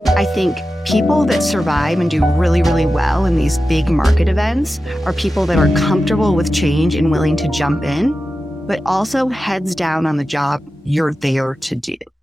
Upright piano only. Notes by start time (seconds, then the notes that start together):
0.08 F#5
0.12 B4 D5
0.89 F#3 G#3 E5
0.96 B3
1.00 D4
1.32 D5
2.22 F#5
2.66 B4 D5 G#5
3.40 E4
4.03 G#4
4.86 B4
5.54 D#2 D3 D#3 F3 G3
5.59 D#5
7.15 F4
7.22 A#4
7.30 D5
7.40 F5
7.49 A#5
7.61 D6
7.71 F6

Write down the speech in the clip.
I think people that survive and do really, really well in these big market events are people that are comfortable with change and willing to jump in, but also heads down on the job you're there to do.